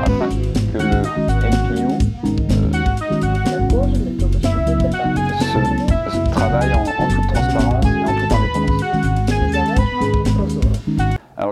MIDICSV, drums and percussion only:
0, 0, Header, 1, 2, 480
1, 0, Start_track
1, 0, Tempo, 485044
1, 62, Time_signature, 4, 2, 24, 8
1, 11048, End_track
2, 0, Start_track
2, 0, Title_t, "Drums"
2, 61, Note_on_c, 9, 36, 107
2, 62, Note_on_c, 9, 49, 92
2, 160, Note_off_c, 9, 36, 0
2, 161, Note_off_c, 9, 49, 0
2, 301, Note_on_c, 9, 44, 77
2, 301, Note_on_c, 9, 51, 61
2, 400, Note_off_c, 9, 44, 0
2, 400, Note_off_c, 9, 51, 0
2, 429, Note_on_c, 9, 51, 62
2, 528, Note_off_c, 9, 51, 0
2, 540, Note_on_c, 9, 44, 75
2, 540, Note_on_c, 9, 51, 83
2, 551, Note_on_c, 9, 38, 103
2, 639, Note_off_c, 9, 44, 0
2, 639, Note_off_c, 9, 51, 0
2, 650, Note_off_c, 9, 38, 0
2, 783, Note_on_c, 9, 44, 89
2, 783, Note_on_c, 9, 51, 68
2, 882, Note_off_c, 9, 44, 0
2, 882, Note_off_c, 9, 51, 0
2, 912, Note_on_c, 9, 36, 77
2, 916, Note_on_c, 9, 51, 60
2, 1011, Note_off_c, 9, 36, 0
2, 1015, Note_off_c, 9, 51, 0
2, 1025, Note_on_c, 9, 44, 79
2, 1025, Note_on_c, 9, 51, 83
2, 1123, Note_off_c, 9, 44, 0
2, 1123, Note_off_c, 9, 51, 0
2, 1267, Note_on_c, 9, 44, 77
2, 1267, Note_on_c, 9, 51, 61
2, 1366, Note_off_c, 9, 44, 0
2, 1366, Note_off_c, 9, 51, 0
2, 1393, Note_on_c, 9, 51, 62
2, 1492, Note_off_c, 9, 51, 0
2, 1500, Note_on_c, 9, 44, 75
2, 1500, Note_on_c, 9, 51, 90
2, 1511, Note_on_c, 9, 38, 105
2, 1599, Note_off_c, 9, 44, 0
2, 1599, Note_off_c, 9, 51, 0
2, 1610, Note_off_c, 9, 38, 0
2, 1741, Note_on_c, 9, 44, 81
2, 1741, Note_on_c, 9, 51, 56
2, 1840, Note_off_c, 9, 44, 0
2, 1840, Note_off_c, 9, 51, 0
2, 1874, Note_on_c, 9, 51, 60
2, 1884, Note_on_c, 9, 38, 29
2, 1973, Note_off_c, 9, 51, 0
2, 1981, Note_on_c, 9, 36, 106
2, 1983, Note_off_c, 9, 38, 0
2, 1985, Note_on_c, 9, 44, 82
2, 1985, Note_on_c, 9, 51, 78
2, 2080, Note_off_c, 9, 36, 0
2, 2084, Note_off_c, 9, 44, 0
2, 2084, Note_off_c, 9, 51, 0
2, 2231, Note_on_c, 9, 44, 83
2, 2231, Note_on_c, 9, 51, 61
2, 2242, Note_on_c, 9, 38, 30
2, 2330, Note_off_c, 9, 44, 0
2, 2330, Note_off_c, 9, 51, 0
2, 2341, Note_off_c, 9, 38, 0
2, 2352, Note_on_c, 9, 36, 75
2, 2451, Note_off_c, 9, 36, 0
2, 2467, Note_on_c, 9, 44, 80
2, 2467, Note_on_c, 9, 51, 78
2, 2478, Note_on_c, 9, 38, 105
2, 2566, Note_off_c, 9, 44, 0
2, 2566, Note_off_c, 9, 51, 0
2, 2577, Note_off_c, 9, 38, 0
2, 2699, Note_on_c, 9, 44, 89
2, 2699, Note_on_c, 9, 51, 64
2, 2798, Note_off_c, 9, 44, 0
2, 2798, Note_off_c, 9, 51, 0
2, 2829, Note_on_c, 9, 36, 78
2, 2831, Note_on_c, 9, 51, 57
2, 2928, Note_off_c, 9, 36, 0
2, 2930, Note_off_c, 9, 51, 0
2, 2939, Note_on_c, 9, 44, 82
2, 2939, Note_on_c, 9, 51, 72
2, 3038, Note_off_c, 9, 44, 0
2, 3038, Note_off_c, 9, 51, 0
2, 3083, Note_on_c, 9, 38, 29
2, 3180, Note_on_c, 9, 44, 87
2, 3180, Note_on_c, 9, 51, 61
2, 3182, Note_off_c, 9, 38, 0
2, 3279, Note_off_c, 9, 44, 0
2, 3279, Note_off_c, 9, 51, 0
2, 3312, Note_on_c, 9, 51, 57
2, 3411, Note_off_c, 9, 51, 0
2, 3418, Note_on_c, 9, 44, 88
2, 3418, Note_on_c, 9, 51, 73
2, 3429, Note_on_c, 9, 38, 106
2, 3517, Note_off_c, 9, 44, 0
2, 3517, Note_off_c, 9, 51, 0
2, 3528, Note_off_c, 9, 38, 0
2, 3661, Note_on_c, 9, 36, 101
2, 3664, Note_on_c, 9, 44, 83
2, 3664, Note_on_c, 9, 51, 55
2, 3760, Note_off_c, 9, 36, 0
2, 3763, Note_off_c, 9, 44, 0
2, 3763, Note_off_c, 9, 51, 0
2, 3791, Note_on_c, 9, 51, 52
2, 3890, Note_off_c, 9, 51, 0
2, 3905, Note_on_c, 9, 44, 81
2, 3905, Note_on_c, 9, 51, 80
2, 4004, Note_off_c, 9, 44, 0
2, 4004, Note_off_c, 9, 51, 0
2, 4151, Note_on_c, 9, 44, 83
2, 4151, Note_on_c, 9, 51, 57
2, 4250, Note_off_c, 9, 44, 0
2, 4250, Note_off_c, 9, 51, 0
2, 4279, Note_on_c, 9, 51, 60
2, 4378, Note_off_c, 9, 51, 0
2, 4384, Note_on_c, 9, 44, 79
2, 4384, Note_on_c, 9, 51, 82
2, 4395, Note_on_c, 9, 38, 113
2, 4483, Note_off_c, 9, 44, 0
2, 4483, Note_off_c, 9, 51, 0
2, 4494, Note_off_c, 9, 38, 0
2, 4618, Note_on_c, 9, 44, 89
2, 4618, Note_on_c, 9, 51, 62
2, 4717, Note_off_c, 9, 44, 0
2, 4717, Note_off_c, 9, 51, 0
2, 4748, Note_on_c, 9, 51, 54
2, 4751, Note_on_c, 9, 36, 84
2, 4847, Note_off_c, 9, 51, 0
2, 4850, Note_off_c, 9, 36, 0
2, 4864, Note_on_c, 9, 44, 75
2, 4864, Note_on_c, 9, 51, 77
2, 4963, Note_off_c, 9, 44, 0
2, 4963, Note_off_c, 9, 51, 0
2, 5106, Note_on_c, 9, 44, 79
2, 5106, Note_on_c, 9, 51, 61
2, 5205, Note_off_c, 9, 44, 0
2, 5205, Note_off_c, 9, 51, 0
2, 5234, Note_on_c, 9, 51, 63
2, 5333, Note_off_c, 9, 51, 0
2, 5346, Note_on_c, 9, 44, 85
2, 5346, Note_on_c, 9, 51, 86
2, 5357, Note_on_c, 9, 38, 109
2, 5445, Note_off_c, 9, 44, 0
2, 5445, Note_off_c, 9, 51, 0
2, 5456, Note_off_c, 9, 38, 0
2, 5587, Note_on_c, 9, 44, 81
2, 5587, Note_on_c, 9, 51, 59
2, 5686, Note_off_c, 9, 44, 0
2, 5686, Note_off_c, 9, 51, 0
2, 5716, Note_on_c, 9, 51, 59
2, 5727, Note_on_c, 9, 38, 31
2, 5815, Note_off_c, 9, 51, 0
2, 5822, Note_on_c, 9, 36, 106
2, 5824, Note_on_c, 9, 44, 83
2, 5824, Note_on_c, 9, 51, 91
2, 5825, Note_off_c, 9, 38, 0
2, 5921, Note_off_c, 9, 36, 0
2, 5923, Note_off_c, 9, 44, 0
2, 5923, Note_off_c, 9, 51, 0
2, 6067, Note_on_c, 9, 44, 82
2, 6067, Note_on_c, 9, 51, 63
2, 6077, Note_on_c, 9, 38, 31
2, 6166, Note_off_c, 9, 44, 0
2, 6166, Note_off_c, 9, 51, 0
2, 6176, Note_off_c, 9, 38, 0
2, 6192, Note_on_c, 9, 36, 75
2, 6208, Note_on_c, 9, 38, 32
2, 6291, Note_off_c, 9, 36, 0
2, 6300, Note_on_c, 9, 44, 85
2, 6300, Note_on_c, 9, 51, 82
2, 6307, Note_off_c, 9, 38, 0
2, 6311, Note_on_c, 9, 38, 105
2, 6399, Note_off_c, 9, 44, 0
2, 6399, Note_off_c, 9, 51, 0
2, 6410, Note_off_c, 9, 38, 0
2, 6540, Note_on_c, 9, 44, 92
2, 6540, Note_on_c, 9, 51, 63
2, 6639, Note_off_c, 9, 44, 0
2, 6639, Note_off_c, 9, 51, 0
2, 6671, Note_on_c, 9, 36, 74
2, 6671, Note_on_c, 9, 51, 61
2, 6770, Note_off_c, 9, 36, 0
2, 6770, Note_off_c, 9, 51, 0
2, 6779, Note_on_c, 9, 44, 80
2, 6779, Note_on_c, 9, 51, 73
2, 6878, Note_off_c, 9, 44, 0
2, 6878, Note_off_c, 9, 51, 0
2, 6923, Note_on_c, 9, 38, 28
2, 7021, Note_on_c, 9, 44, 85
2, 7021, Note_on_c, 9, 51, 64
2, 7022, Note_off_c, 9, 38, 0
2, 7120, Note_off_c, 9, 44, 0
2, 7120, Note_off_c, 9, 51, 0
2, 7155, Note_on_c, 9, 51, 61
2, 7253, Note_off_c, 9, 51, 0
2, 7263, Note_on_c, 9, 44, 82
2, 7274, Note_on_c, 9, 38, 59
2, 7362, Note_off_c, 9, 44, 0
2, 7373, Note_off_c, 9, 38, 0
2, 7408, Note_on_c, 9, 38, 60
2, 7504, Note_on_c, 9, 44, 82
2, 7507, Note_off_c, 9, 38, 0
2, 7515, Note_on_c, 9, 38, 85
2, 7603, Note_off_c, 9, 44, 0
2, 7614, Note_off_c, 9, 38, 0
2, 7629, Note_on_c, 9, 43, 81
2, 7728, Note_off_c, 9, 43, 0
2, 7742, Note_on_c, 9, 36, 105
2, 7743, Note_on_c, 9, 44, 86
2, 7743, Note_on_c, 9, 51, 73
2, 7841, Note_off_c, 9, 36, 0
2, 7842, Note_off_c, 9, 44, 0
2, 7842, Note_off_c, 9, 51, 0
2, 7978, Note_on_c, 9, 44, 83
2, 7978, Note_on_c, 9, 51, 60
2, 8077, Note_off_c, 9, 44, 0
2, 8077, Note_off_c, 9, 51, 0
2, 8106, Note_on_c, 9, 51, 59
2, 8205, Note_off_c, 9, 51, 0
2, 8210, Note_on_c, 9, 44, 86
2, 8210, Note_on_c, 9, 51, 80
2, 8221, Note_on_c, 9, 38, 115
2, 8309, Note_off_c, 9, 44, 0
2, 8309, Note_off_c, 9, 51, 0
2, 8320, Note_off_c, 9, 38, 0
2, 8451, Note_on_c, 9, 44, 92
2, 8451, Note_on_c, 9, 51, 64
2, 8550, Note_off_c, 9, 44, 0
2, 8550, Note_off_c, 9, 51, 0
2, 8583, Note_on_c, 9, 51, 55
2, 8589, Note_on_c, 9, 36, 85
2, 8682, Note_off_c, 9, 51, 0
2, 8688, Note_off_c, 9, 36, 0
2, 8695, Note_on_c, 9, 44, 81
2, 8695, Note_on_c, 9, 51, 81
2, 8794, Note_off_c, 9, 44, 0
2, 8794, Note_off_c, 9, 51, 0
2, 8833, Note_on_c, 9, 38, 31
2, 8931, Note_on_c, 9, 44, 82
2, 8931, Note_on_c, 9, 51, 60
2, 8932, Note_off_c, 9, 38, 0
2, 9030, Note_off_c, 9, 44, 0
2, 9030, Note_off_c, 9, 51, 0
2, 9067, Note_on_c, 9, 51, 62
2, 9166, Note_off_c, 9, 51, 0
2, 9175, Note_on_c, 9, 44, 86
2, 9175, Note_on_c, 9, 51, 84
2, 9186, Note_on_c, 9, 38, 105
2, 9274, Note_off_c, 9, 44, 0
2, 9274, Note_off_c, 9, 51, 0
2, 9285, Note_off_c, 9, 38, 0
2, 9420, Note_on_c, 9, 44, 79
2, 9420, Note_on_c, 9, 51, 56
2, 9431, Note_on_c, 9, 38, 32
2, 9519, Note_off_c, 9, 44, 0
2, 9519, Note_off_c, 9, 51, 0
2, 9530, Note_off_c, 9, 38, 0
2, 9555, Note_on_c, 9, 51, 59
2, 9566, Note_on_c, 9, 38, 31
2, 9654, Note_off_c, 9, 51, 0
2, 9662, Note_on_c, 9, 44, 87
2, 9662, Note_on_c, 9, 51, 85
2, 9664, Note_on_c, 9, 36, 111
2, 9665, Note_off_c, 9, 38, 0
2, 9761, Note_off_c, 9, 44, 0
2, 9761, Note_off_c, 9, 51, 0
2, 9763, Note_off_c, 9, 36, 0
2, 9909, Note_on_c, 9, 44, 83
2, 9909, Note_on_c, 9, 51, 67
2, 9920, Note_on_c, 9, 38, 35
2, 10008, Note_off_c, 9, 44, 0
2, 10008, Note_off_c, 9, 51, 0
2, 10019, Note_off_c, 9, 38, 0
2, 10031, Note_on_c, 9, 36, 80
2, 10130, Note_off_c, 9, 36, 0
2, 10144, Note_on_c, 9, 44, 78
2, 10144, Note_on_c, 9, 51, 82
2, 10155, Note_on_c, 9, 38, 103
2, 10243, Note_off_c, 9, 44, 0
2, 10243, Note_off_c, 9, 51, 0
2, 10254, Note_off_c, 9, 38, 0
2, 10385, Note_on_c, 9, 44, 93
2, 10385, Note_on_c, 9, 51, 72
2, 10484, Note_off_c, 9, 44, 0
2, 10484, Note_off_c, 9, 51, 0
2, 10513, Note_on_c, 9, 36, 88
2, 10516, Note_on_c, 9, 51, 63
2, 10612, Note_off_c, 9, 36, 0
2, 10615, Note_off_c, 9, 51, 0
2, 10628, Note_on_c, 9, 44, 82
2, 10628, Note_on_c, 9, 51, 90
2, 10727, Note_off_c, 9, 44, 0
2, 10727, Note_off_c, 9, 51, 0
2, 10870, Note_on_c, 9, 44, 86
2, 10870, Note_on_c, 9, 51, 65
2, 10969, Note_off_c, 9, 44, 0
2, 10969, Note_off_c, 9, 51, 0
2, 10997, Note_on_c, 9, 51, 62
2, 11048, Note_off_c, 9, 51, 0
2, 11048, End_track
0, 0, End_of_file